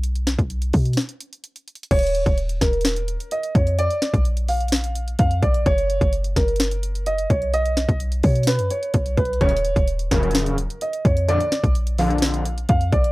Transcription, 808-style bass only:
\new Staff \with { instrumentName = "808-style bass" } { \clef bass \time 4/4 \key ees \minor \tempo 4 = 128 ces,8. ces,8. ces8 r2 | ees,,8. ees,,8. ees,,4~ ees,,16 r8. f,8~ | f,16 r8 bes,,2~ bes,,16 f,8 bes,,8 | ges,,8. ges,,8. ges,,2 ces,8~ |
ces,8. b,,8. b,8. fis,16 r8 b,,8 b,,8 | ees,,8. ees,,8. ees,,4~ ees,,16 r8. f,8~ | f,16 r8 bes,,2~ bes,,16 f,8 bes,,8 | }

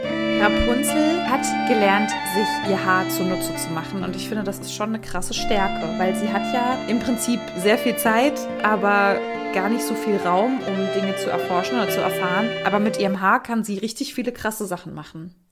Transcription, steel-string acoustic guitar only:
\new Staff \with { instrumentName = "Steel-string acoustic guitar" } { \time 6/8 \key d \minor \tempo 4. = 46 d,4. a4. | c4. g4. | <d, f'>8 a8 f'8 d4. | <bes bes'>8 d'4 d'4. |
<c g'>8 g8 g'8 e4. | }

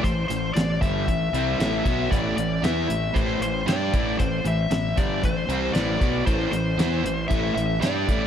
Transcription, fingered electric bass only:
\new Staff \with { instrumentName = "Fingered electric bass" } { \clef bass \time 4/4 \key a \minor \tempo 4 = 116 a,,8 a,,8 a,,8 g,,8 a,,8 c,8 a,,8 b,,8 | a,,8 a,,8 e,8 a,,8 a,,8 a,,8 g,8 a,,8 | a,,8 a,,8 a,,8 g,,8 a,,8 c,8 a,,8 b,,8 | a,,8 a,,8 e,8 a,,8 a,,8 a,,8 g,8 a,,8 | }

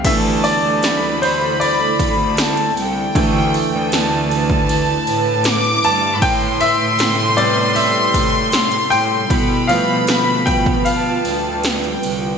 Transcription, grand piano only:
<<
  \new Staff \with { instrumentName = "Grand piano" } { \time 4/4 \key d \dorian \tempo 4 = 78 e''8 d''4 c''8 d''4. r8 | r2. r8 a''8 | g''8 e''4 d''8 e''4. g''8~ | g''8 f''4 g''8 f''4. r8 | }
  \new Staff \with { instrumentName = "Grand piano" } { \clef bass \time 4/4 \key d \dorian <d e a>4. r2 r8 | <d e a>8 r2. r8 | r4. <c g b>2~ <c g b>8 | r8 <f a b>4. r2 | }
>>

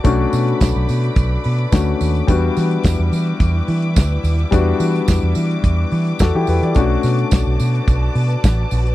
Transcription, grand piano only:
\new Staff \with { instrumentName = "Grand piano" } { \time 4/4 \key b \minor \tempo 4 = 107 << { r1 | r1 | r2. <fis' a'>16 <e' g'>16 <g' b'>16 <b' d''>16~ | <b' d''>16 r2. r8. | } \\ { <a cis' d' fis'>2. <a cis' d' fis'>4 | <g b d' fis'>1 | <g b d' fis'>1 | <a cis' d' fis'>1 | } >> }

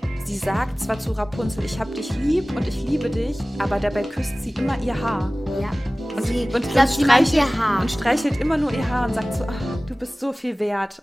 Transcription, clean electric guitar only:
\new Staff \with { instrumentName = "Clean electric guitar" } { \time 4/4 \key c \major \tempo 4 = 116 <e' f' a'>8 r16 <e' f' a'>16 r2 <e' f' a'>16 r8. | <c' e' b'>8 r16 <c' e' b'>16 r2 <c' e' b'>16 r8. | <c' e' b'>8 r16 <c' e' b'>16 r2 <c' e' c''>16 r8. | <c' g' a'>8 r16 <c' g' a'>16 r2 <c' g' a'>16 r8. |
<e' f' a'>8 r16 <e' f' a'>16 r2. | }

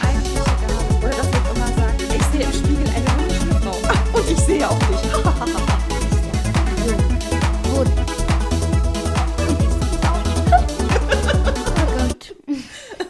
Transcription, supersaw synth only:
\new Staff \with { instrumentName = "Supersaw synth" } { \time 4/4 \key fis \minor \tempo 4 = 138 <a' cis''>16 fis'16 fis'16 <a' cis''>16 fis'16 fis'16 <gis' b'>16 fis'16 <fis' a'>16 fis'16 <a' cis''>16 fis'16 fis'16 <a' cis''>16 fis'16 fis'16 | <fis' a'>16 cis'16 cis'16 <fis' a'>16 cis'16 cis'16 <e' gis'>16 cis'16 <a fis'>16 cis'16 <fis' a'>16 cis'16 cis'16 <fis' a'>16 cis'16 cis'16 | <cis'' e''>16 a'16 a'16 <cis'' e''>16 a'16 a'16 <b' d''>16 a'16 <a' cis''>16 a'16 <cis'' e''>16 a'16 a'16 <cis'' e''>16 a'16 a'16 | <a' cis''>16 e'16 e'16 <a' cis''>16 e'16 e'16 <gis' b'>16 e'16 <e' gis'>16 e'16 <a fis'>16 e'16 e'16 <a fis'>16 e'16 e'16 |
<gis' b'>16 e'16 e'16 <gis' b'>16 e'16 e'16 <fis' a'>16 e'16 <e' gis'>16 e'16 <gis' b'>16 e'16 e'16 <gis' b'>16 e'16 e'16 | <gis' e''>16 e'16 e'16 <gis' e''>16 e'16 e'16 <b' d''>16 e'16 <e' cis''>16 e'16 <gis' e''>16 e'16 e'16 <gis' e''>16 e'16 e'16 | <fis' a'>16 d'16 d'16 <fis' a'>16 d'16 d'16 <b gis'>16 d'16 <d' fis'>16 d'16 <fis' a'>16 d'16 d'16 <fis' a'>16 d'16 d'16 | }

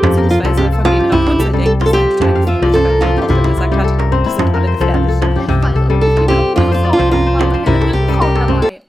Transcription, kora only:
<<
  \new Staff \with { instrumentName = "Kora" } { \time 4/4 \key f \major \tempo 4 = 110 r16 bes'8 a'16 f'16 a'8 g'16 g'8 a'16 a'8 f'8. | r16 f''16 e''16 d''16 c''16 bes'16 a'16 g'16 f'16 e'16 f'16 g'16 a'16 bes'16 c''16 e'16~ | e'16 bes'16 c''16 a'16 f'16 a'8 g'16 g'8 a'16 a'8 f'8. | d''16 c''16 d''16 c''16 bes'16 c''16 d''16 c''16 bes'16 a'16 g'16 a'16 bes'16 a'16 g'16 f'16 | }
  \new Staff \with { instrumentName = "Kora" } { \clef bass \time 4/4 \key f \major f8 r16 f8 r16 f8 c8 r16 g8 r16 c'8 | f8 r16 f8 r16 f8 c8 r16 g8 r16 c'8 | f8 r16 f8 r16 f8 c8 r16 g8 r16 c'8 | f8 r16 f8 r16 f8 c8 r16 g8 r16 c'8 | }
>>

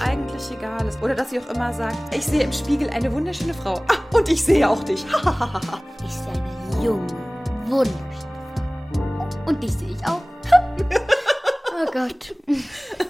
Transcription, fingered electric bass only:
\new Staff \with { instrumentName = "Fingered electric bass" } { \clef bass \time 6/8 \key c \minor \tempo 4. = 54 c,4 d,8 r8 ees,4 | c,4 d,8 bes,,4 c,8 | f,,4 g,,8 r8 a,,4 | d,4 e,8 d,4 d,8 |
g,,4 aes,,8 r8 bes,,4 | }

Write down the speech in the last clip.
eigentlich egal ist. Oder dass sie auch immer sagt, ich sehe im Spiegel eine wunderschöne Frau. Ah, und ich sehe auch dich. Ich sehe eine junge, wunderschöne Frau. Und die sehe ich auch. Oh Gott.